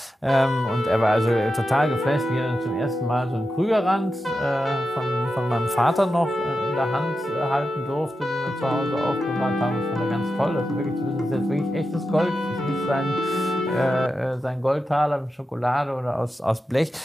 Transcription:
0.28 E4 B4 F#5 G5
0.69 A4
1.04 A4
1.29 G4
1.78 A4
2.03 B4
4.25 F#4 B4 C#5 A5
4.65 A4
5.00 A4
5.25 B4
5.50 A4
6.24 A4 E5
6.74 B4
7.23 A4
8.21 E4 B4 F#5 G5
8.47 E3
8.61 E3 A4
8.71 D4
8.86 E3
8.96 A4
9.21 E4 G4
9.36 G3
9.61 E3
9.71 A4
9.96 E3 B4
10.10 G3
10.45 E3
10.60 E3
10.70 D4
10.84 E3
11.19 E4
11.34 G3
11.59 E3
11.94 E3
12.09 G3
12.19 F#4 B4 C#5 A5
12.43 E3
12.58 E3 A4
12.68 C#4
12.83 E3
12.94 A4
13.18 E4
13.33 F#3
13.57 E3
13.68 B4
13.92 E3 A4

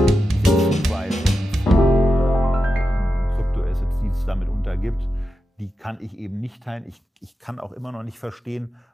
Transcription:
0.07 G#2, ride
0.30 kick, ride
0.44 F2 G#3 C#4 G4 A#4, hi-hat pedal, ride
0.57 snare
0.70 snare
0.84 D#2, ride
1.10 snare
1.25 G2, snare, hi-hat pedal, ride
1.53 kick, ride
1.66 F2 F3
1.71 F1 A3, kick
1.75 E4 G4
2.19 C5
2.26 E5
2.34 G5
2.44 C6
2.54 E6
2.64 G6
2.76 C7

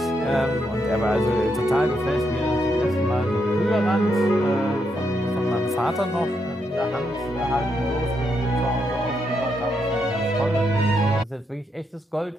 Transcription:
Already playing: E2 B3 E4 G#4 E5 G#5
0.18 A4
0.27 D#2 G#3 B4 E5
0.61 G#4
0.70 C#2 A3 E4 A4 E5
1.02 G#4
1.12 A3 F#4 A4 A5
1.45 E4
1.55 D#2 F#4 F#5
1.88 G#4
1.98 B3 F#4 D#5
2.30 E4
2.40 D#4 F#4 B4
2.72 E4
2.82 F#2 A3 C#4 F#4 C#5
3.05 D#4
3.24 G#2 G#3 D#4 G#4 B4
3.56 A#4
3.66 D#4 G#4 B4
3.99 G#4
4.08 C#4 F#4 A#4
4.29 G#4
4.51 D#4 G#4
4.72 E4
4.94 F#2 B3 D#4 F#4 B4 D#5
5.39 D#5
5.73 E5
5.83 F#2 A#3 F#4 C#5 F#5
6.17 D#5
6.27 E5
6.61 D#5
6.71 B1 B2 B3 G#4 B4 D#5
6.82 D#4
6.93 F#4 C#5
7.03 D#4
7.14 B3 F#4 D#5
7.25 D#4
7.36 F#4 G#5
7.47 D#4
7.57 G3 E4 A#4 G5
7.69 A#3
7.79 C#4
7.91 E4
8.02 C#4 G4
8.12 A#3
8.22 G3 F#5
8.34 A#3
8.44 B3 B4 G#5
8.54 D#4
8.65 B3
8.76 D#4
8.87 B3 D#5
8.97 D#4
9.07 B3 F#5
9.17 D#4
9.28 A#3 A#4 E5
9.39 C#4
9.49 A#3 D#5
9.59 C#4
9.70 A#3 C#5 E5
9.81 C#4
9.91 A#3 F#5
10.02 C#4
10.12 G#1 G#2 E4 B4 E5
10.34 D#5
10.55 E4 B4 E5
10.76 A#5
10.96 E4 B4 C#5 G#5
11.18 F#5

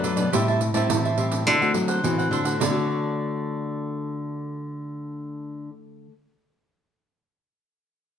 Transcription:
Already playing: F#2 F#3 A3 D4
0.03 D4 A4 B4 D5, pandeiro
0.16 B2 A4 B4 D5, pandeiro
0.33 A2 G3 C4 E4 G4 C5 E5 A5, pandeiro
0.48 C5 E5 A5, pandeiro
0.61 muted cavaquinho stroke, pandeiro
0.74 A2 G3 C4 E4 C5 E5 A5, pandeiro
0.90 A2 E3, pandeiro
1.04 C5 E5 A5, pandeiro
1.17 G3 C4 E4 G4 C5 E5 A5, pandeiro
1.32 pandeiro
1.46 D3 A3 C4 D4 F#4 A4 C5 F#5, pandeiro
1.61 A3 C4 F#4 A4 C5 F#5, pandeiro
1.74 F#3, muted cavaquinho stroke, pandeiro
1.88 A4 C5 F#5, pandeiro
2.04 A2 E3 A3 C4 F#4, pandeiro
2.18 A4 C5 F#5, pandeiro
2.31 D3 D4 A4 C5 F#5, pandeiro
2.45 A3 F#4 A4 C5 F#5, pandeiro
2.57 D3 F#4
2.61 A3 A4 C#5 D5, pandeiro
2.72 F#4

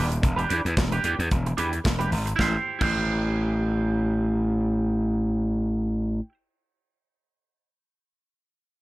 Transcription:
Already playing: D#1 D4
0.11 muted clean electric guitar stroke, closed hi-hat
0.22 E1, muted clean electric guitar stroke, kick, closed hi-hat
0.36 D4 G4 B4, closed hi-hat
0.49 E2 D4 G4 B4, closed hi-hat
0.65 E2, muted clean electric guitar stroke, closed hi-hat
0.77 E1, muted clean electric guitar stroke, kick, snare, clap
0.92 D4 G4 B4, closed hi-hat
1.04 E2 D4 G4 B4, closed hi-hat
1.19 E2, muted clean electric guitar stroke, closed hi-hat
1.31 E1, kick, closed hi-hat
1.46 muted clean electric guitar stroke, closed hi-hat
1.57 E2 D4 G4 B4, closed hi-hat
1.72 muted clean electric guitar stroke, closed hi-hat
1.84 E1, muted clean electric guitar stroke, kick, snare, clap
1.99 D4 G4 B4, closed hi-hat
2.12 G#1, muted clean electric guitar stroke, open hi-hat
2.26 muted clean electric guitar stroke, closed hi-hat
2.36 A1 E4 G4, kick, snare
2.41 C5
2.79 A1 E4 G4, kick, crash
2.84 C5

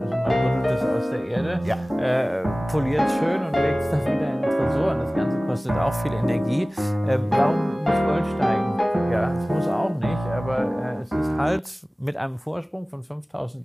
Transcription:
Already playing: F3 G3 B3 D#4
0.12 E5
0.26 C2 C3 F5
0.31 A#4
0.64 A#4 D#5
0.81 A#3 C4 D#4
1.36 F2
1.90 A3 C#4 D#4 F4
2.45 A#1
2.98 G#3 A#3 C4 C#4 D#4 G#4 C#5 G#5
3.52 F1 F4 G#4 C#5 F5
4.06 G#3 A#3 C4 C#4 D#4 D#5
4.43 C#4 E4 G4 C#5
4.61 D#2
5.15 E3 G3 C#4 D#4
5.69 A#1
6.22 E3 G3 C#4 D#4
6.77 G#2
7.31 G3 G#3 A#3 C4 G#4 C5 G#5
7.86 D#2 G3 F4 A#4 C5 F5
8.40 G3 G#3 A#3 C4 G4 G5
8.79 G#4 B4 D#5 G#5
8.94 F2 F3
9.49 F3 G#3 D#4
10.03 A#1
10.57 G#3 A#3 B3 D4
11.11 D#2 D#3

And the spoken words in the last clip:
Also man buddelt es aus der Erde, ja. Äh, poliert schön und legt es dann wieder in den Tresor. Und das Ganze kostet auch viel Energie. Ähm, warum muss Gold steigen? Ja, es muss auch nicht, aber äh, es ist halt mit einem Vorsprung von 5000